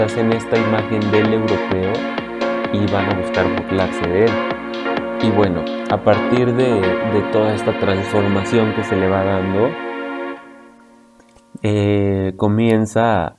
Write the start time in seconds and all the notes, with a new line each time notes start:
Already playing: A#2 C#3 F3 A#3 C#4 F4 C#5, impact
0.09 A#1, open hi-hat
0.32 A#1 C#4 F4 A#4, kick
0.55 A#1 A#2 A#3 C#4 F4 C5 C#5, open hi-hat
0.78 A#1 C#4 F4 C#5, kick
0.90 A#1
1.02 A#1, open hi-hat
1.13 C#4 F4 A#4
1.24 A#1 A#2 A#3 C#4 F4 A#4 C#5, kick
1.48 F2 C#4 F4 A#4, open hi-hat
1.71 A#1, kick
1.83 C#4 F4 C#5
1.95 A#1, open hi-hat
2.18 A#1 C#4 F4 A#4, kick
2.41 A#1 A#2 A#3 C#4 F4 C5 C#5, open hi-hat
2.64 A#1 C#4 F4 C#5, kick
2.76 A#1
2.88 A#1, open hi-hat
2.99 C#4 F4 A#4
3.10 A#2 A#3 C#4 F4 A#4 C#5, kick
3.34 C#4 F4 A#4, open hi-hat
3.57 kick
3.69 C#4 F4 C#5
3.81 open hi-hat
4.04 C#4 F4 A#4, kick
4.27 A#2 A#3 C#4 F4 C5 C#5, open hi-hat
4.50 C#4 F4 C#5, kick
4.74 open hi-hat
4.85 C#4 F4 A#4
4.96 A#2 A#3 C#4 F4 A#4 C#5, kick
5.20 C#4 F4 A#4, open hi-hat
5.44 kick
5.55 C#4 F4 C#5
5.67 open hi-hat
5.90 C#4 F4 A#4, kick
6.13 A#2 A#3 C#4 F4 C5 C#5, open hi-hat
6.24 A#2 A#3 C#4 F4 C#5
6.36 C#4 F4 C#5, kick
6.60 open hi-hat
6.71 C#4 F4 A#4
6.81 C#3 F3 A#3 C#4 F4 A#4 C#5, impact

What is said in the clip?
hacen esta imagen del europeo y van a buscar burlarse de él. Y bueno, a partir de, toda esta transformación que se le va dando, eh, comienza